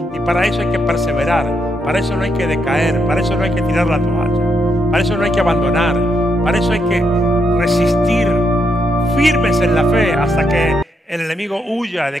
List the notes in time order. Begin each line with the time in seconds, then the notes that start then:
0.10 A#1 A#2 A#3 D4 F4 D5
1.38 A4
1.80 A#1 A#2 A#3 D#4 G4 A#4
2.63 A1 A2 F3 D#4 F4 C5
5.15 A#1 A#2 F3 D4 F4 D5
6.38 A#4
6.80 A1 A2 F3 F4 C5
7.00 D#5
7.22 D5
7.41 D#5
7.61 A#1 A#2 F3 D4 F4 D5
9.66 D#5
10.07 A#1 A#2 D3 D4 G4 F5
10.27 G5
10.47 A5
10.68 A#5